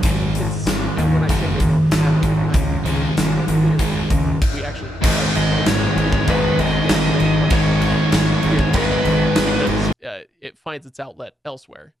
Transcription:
<<
  \new Staff \with { instrumentName = "Lead electric guitar" } { \time 4/4 \key gis \minor \tempo 4 = 96 r1 | r1 | r8 dis''8 cis''4 b'8 dis''4. | cis''2 b'4. r8 | }
  \new Staff \with { instrumentName = "Distorted electric guitar" } { \clef bass \time 4/4 \key gis \minor r1 | r1 | <gis, dis gis b dis'>2 <gis, dis gis b dis'>2 | <gis, dis gis b dis'>2 <gis, dis gis b dis'>2 | }
  \new Staff \with { instrumentName = "Distorted electric guitar" } { \clef bass \time 4/4 \key gis \minor <gis, dis gis>8 <gis, dis>8 <gis, dis>8 <gis, dis>8 <gis, dis gis>8 <gis, dis>8 <gis, dis>8 <gis, dis>8 | <gis, dis>8 <gis, dis gis>8 <gis, dis>8 <gis, dis>8 <gis, dis gis>8 <gis, dis>8 r4 | <gis, dis gis>2 <gis, dis gis>2 | <gis, dis gis>2 <gis, dis gis>2 | }
  \new Staff \with { instrumentName = "Distorted electric guitar" } { \clef bass \time 4/4 \key gis \minor <gis, dis gis>8 <gis, dis>8 <gis, dis>8 <gis, dis>8 <gis, dis gis>8 <gis, dis>8 <gis, dis>8 <gis, dis>8 | <gis, dis>8 <gis, dis gis>8 <gis, dis>8 <gis, dis>8 <gis, dis gis>8 <gis, dis>8 r4 | <gis, dis gis>2 <gis, dis gis>2 | <gis, dis gis>2 <gis, dis gis>2 | }
  \new Staff \with { instrumentName = "Picked electric bass" } { \clef bass \time 4/4 \key gis \minor gis,,4 gis,,8 dis,8 fis,,4 gis,,8 gis,,8 | cis,8 cis,8 gis,,8 gis,,8 gis,,8 cis,8 r4 | gis,,8 gis,,8 gis,,8 gis,,8 gis,,8 gis,,8 gis,,8 gis,,8 | gis,,4 gis,,8 gis,,8 gis,,8 gis,,8 gis,,8 gis,,8 | }
  \new DrumStaff \with { instrumentName = "Drums" } \drummode { \time 4/4 <hh bd>8 hh8 <hh sn>8 hh8 <hh bd>8 <hh bd>8 <hh sn>8 <hh bd>8 | <hh bd>8 hh8 <hh sn>8 hh8 <hh bd>8 <hh bd>8 <cymc bd>4 | <cymc bd>8 <cymc sn>8 <cymc sn>8 cymc16 bd16 <cymc bd>8 cymc8 <cymc sn>8 cymc8 | <cymc bd>8 cymc8 <cymc sn>8 cymc16 bd16 <cymc bd>8 cymc8 <cymc sn>8 cymc16 sn16 | }
>>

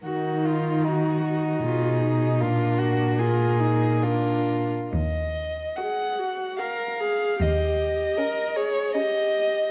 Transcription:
<<
  \new Staff \with { instrumentName = "Violin" } { \time 3/4 \key ees \minor \tempo 4 = 74 bes'4 ges'4 aes'4 | bes'4 bes'4 bes'8. r16 | ees''4 ges''4 f''4 | ees''4. des''8 ees''4 | }
  \new Staff \with { instrumentName = "Viola" } { \time 3/4 \key ees \minor ees'4 ges'4 f'8 ees'8 | d'4 f'8 ees'8 d'8. r16 | r4 aes'8 ges'8 bes'8 aes'8 | g'4 bes'8 aes'8 g'4 | }
  \new Staff \with { instrumentName = "Violin" } { \time 3/4 \key ees \minor ges'8 f'8 ees'8 ees'4. | f'8 ges'8 aes'4 f'8. r16 | r4 ges'4 ges'4 | r4 des'4 des'4 | }
  \new Staff \with { instrumentName = "Cello" } { \clef bass \time 3/4 \key ees \minor ees2 ces4 | bes,2~ bes,8. r16 | ees,4 r2 | ees,4 r2 | }
>>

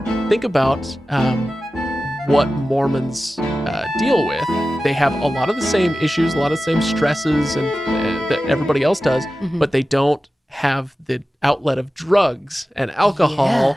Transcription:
<<
  \new Staff \with { instrumentName = "Bandoneon" } { \time 4/4 \key a \minor \tempo 4 = 107 e''8 r2 e''16 gis''16 a''8. f''16 | e''8 r2 f''16 a''4 b''16~ | b''8 gis''4 e''2~ e''8~ | e''2. r4 |
a''8 r2. r8 | }
  \new Staff \with { instrumentName = "Vibraphone" } { \time 4/4 \key a \minor r1 | r1 | r1 | r4 a'8 gis'8 a'8. b'16 c''4 |
c''8 r2. r8 | }
  \new Staff \with { instrumentName = "Cello" } { \time 4/4 \key a \minor r1 | r1 | r1 | r4 e'8 a'16 f'16 e'2 |
e'8 r2. r8 | }
  \new Staff \with { instrumentName = "String section" } { \time 4/4 \key a \minor <b c' a'>8 r8 <b c' a'>8 r8 <b c' a'>8 r8 <b c' a'>8 r8 | <f d' e'>8 r8 <f d' e'>8 r8 <f d' e'>8 r8 <f d' e'>8 r8 | <gis b e'>8 r8 <gis b e'>8 r8 <gis b e'>8 r8 <gis b e'>8 r8 | <a c' e'>8 r8 <a c' e'>8 r8 <a c' e'>8 r8 <gis d' e'>8 r8 |
<a c' e'>8 r2. r8 | }
  \new Staff \with { instrumentName = "Grand piano" } { \clef bass \time 4/4 \key a \minor <a,, a, e b c' a'>8 r8 <e,, e, e b c' a'>8 r8 <a,, a, e b c' a'>8 r8 <e,, e, e b c' a'>8 r8 | <d, d f d' e' a'>8 r8 <a,, a, f d' e' a'>8 r8 <d, d f d' e' a'>8 r8 <a,, a, f d' e' a'>8 r8 | <e, e gis b gis'>8 r8 <b,, b, e gis b gis'>8 r8 <e, e gis b gis'>8 r8 <b,, b, e gis b gis'>8 r8 | <a,, a, e a c' a'>8 r8 <e,, e, e a c' a'>8 r8 <a,, a, e a c' a'>8 r8 <e, e b d' gis'>8 r8 |
<a,, c' e' a'>8 r2. r8 | }
>>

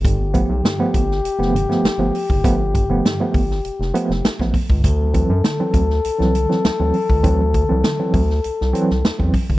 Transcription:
<<
  \new Staff \with { instrumentName = "Trombone" } { \time 4/4 \key g \lydian \tempo 4 = 100 g'1~ | g'2.~ g'8 r8 | a'1~ | a'2.~ a'8 r8 | }
  \new Staff \with { instrumentName = "Tine electric piano" } { \clef bass \time 4/4 \key g \lydian <g, d>16 <a b>16 <f a b>16 r16 <g, d>16 <f a b>16 <a b>16 r8 <f a b>16 <g, d>16 <f a b>16 r16 <f a b>16 r16 <g, d>16 | <f a b>16 r16 <g, d>16 <f a b>16 <g, d>16 <f a b>16 <a b>16 r8. <f a b>16 r8 <f a b>16 r16 <g, d>16 | d16 <fis c'>16 <e fis c'>16 r16 d16 <e fis c'>16 <fis c'>16 r8 <e fis c'>16 r16 <e fis c'>16 r16 <e fis c'>16 r16 d16 | <e fis c'>16 r16 d16 <e fis c'>16 d16 <e fis c'>16 <fis c'>16 r8. <e fis c'>16 r8 <e fis c'>16 r16 d16 | }
  \new Staff \with { instrumentName = "Analog synth bass" } { \clef bass \time 4/4 \key g \lydian g,,8. b,,16 r8 g,,8 f,,16 f,,8 r16 g,,16 g,,16 r16 fis,,16 | g,,8. f,,16 r8 g,,8 f,,16 f,,16 r16 f,,16 a,,16 a,,16 r16 cis,16 | d,8. fis,16 r8 d,8 c,16 c,8 r16 d,16 d,16 r16 cis,16 | d,8. c,16 r8 d,8 c,16 c,16 r16 c,16 e,16 e,16 r16 fis,,16 | }
  \new DrumStaff \with { instrumentName = "Drums" } \drummode { \time 4/4 <hh bd>8 <hh bd>8 <hh sn>8 <hh bd>16 sn16 hh16 sn16 hh16 sn16 <hh sn>8 hho16 bd16 | <hh bd>8 <hh bd>8 <hh sn>8 <hho bd>16 sn16 hh16 sn16 hh16 sn16 <hh sn>16 <bd sn>16 <hho bd>16 bd16 | <hh bd>8 <hh bd>8 <hh sn>8 <hh bd>16 sn16 hh16 sn16 hh16 sn16 <hh sn>8 hho16 bd16 | <hh bd>8 <hh bd>8 <hh sn>8 <hho bd>16 sn16 hh16 sn16 hh16 sn16 <hh sn>16 bd16 <hho bd>16 bd16 | }
>>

